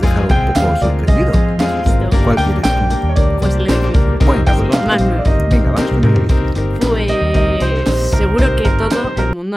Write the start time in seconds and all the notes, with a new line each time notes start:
Already playing: F4
0.03 F2 F3 G#3 C4 F4 G#4, kick, closed hi-hat, tambourine
0.29 C2 G#3 C4 F4 G#4 G5, kick, closed hi-hat, tambourine
0.55 D#2 G#3 C4 F4 G#4 F5, snare, clap, closed hi-hat, tambourine, high conga
0.67 low conga
0.81 D2 G#3 C4 F4 A#4 D5, closed hi-hat, tambourine, low conga
1.07 C2 G#3 C4 F4 G#4 D#5, kick, closed hi-hat, tambourine, muted conga, high conga
1.32 F3 G#3 C4 F4 G#4, kick, closed hi-hat, tambourine, high conga
1.59 G#3 C4 F4 G#4 F5, snare, clap, closed hi-hat, tambourine, muted conga, high conga
1.74 snare
1.86 G#1 G#3 C4 F4 A#4, kick, closed hi-hat, tambourine, muted conga, low conga
2.11 G1 D3 G3 A#3 D4 G4 A#4, kick, closed hi-hat, tambourine, muted conga
2.37 D2 A#3 D4 G4 A#4 G5, closed hi-hat, tambourine
2.63 A#1 A#3 D4 G4 C5 G5, snare, clap, closed hi-hat, tambourine, muted conga, high conga
2.76 low conga
2.90 A#3 D4 G4 A#4, closed hi-hat, tambourine, low conga
3.03 D#2
3.09 C#5
3.16 D2 A#3 D4 G4 A#4 D5, kick, closed hi-hat, tambourine, muted conga, high conga
3.41 C2 A#3 D4 G4 C5, closed hi-hat, tambourine, muted conga, high conga
3.68 A#1 A#3 D4 G4 C5, snare, clap, closed hi-hat, tambourine, high conga
3.82 snare
3.94 C#2 A#3 D4 G4 A#4, kick, closed hi-hat, tambourine, low conga
4.20 C2 D#3 A#3 C4 D#4 G4 A#4, kick, closed hi-hat, tambourine
4.46 G1 C4 D#4 G4 A#4 G5, kick, closed hi-hat, tambourine
4.72 C4 D#4 G4 A#4 F5, snare, clap, closed hi-hat, tambourine, muted conga, high conga
4.86 muted fingered electric bass stroke, low conga
4.98 A#1 C4 D#4 G4 C5, closed hi-hat, tambourine
5.19 D5
5.25 G1 C4 D#4 G4 A#4 D#5, kick, closed hi-hat, tambourine, muted conga, high conga
5.38 D2
5.51 C4 D#4 G4 A#4, kick, closed hi-hat, tambourine, muted conga, high conga
5.65 C2
5.77 C4 D#4 G4 A#4, muted fingered electric bass stroke, snare, clap, tambourine, high conga
5.91 C2
6.03 C3 C4 D#4 G4 A#4, mid tom, muted conga, low conga
6.16 floor tom
6.29 C2 D#3 G3 A#3 C4 D#4 G4 A#4, kick, closed hi-hat, tambourine
6.55 G1 C4 D#4 G4 A#4, closed hi-hat, tambourine, muted conga
6.81 A#1 C4 D#4 G4 A#4, snare, clap, closed hi-hat, tambourine, muted conga, high conga
6.96 low conga
7.08 C4 D#4 G4 A#4 D#5, closed hi-hat, tambourine, muted conga, low conga
7.21 D#2
7.34 D2 C4 D#4 G4 A#4 D#5, kick, closed hi-hat, tambourine, muted conga, high conga
7.60 C2 C4 D#4 G4 C5, closed hi-hat, tambourine, high conga
7.74 snare
7.86 A#1 C4 D#4 G4 C5, snare, clap, closed hi-hat, tambourine, muted conga, high conga
8.12 C#2 C4 D#4 G4 A#4, kick, closed hi-hat, tambourine, muted conga, low conga
8.38 C2 C4 D#4 G4 A#4 C5, kick, closed hi-hat, tambourine, muted conga
8.64 G1 C4 D#4 G4 A#4 C5, kick, closed hi-hat, tambourine, muted conga
8.90 C4 D#4 G4 C5, snare, clap, closed hi-hat, tambourine, muted conga, high conga
9.04 muted fingered electric bass stroke, low conga
9.17 A#1 C4 D#4 G4 A#4 C5, closed hi-hat, tambourine, low conga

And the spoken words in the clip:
dejado un poco sorprendido. ¿Has Mm, visto? ¿Cuál quieres tú? Pues el edificio. Venga, pues Sí, vamos más con- nuevo. Venga, vamos con el edificio. Pues seguro que todo el mundo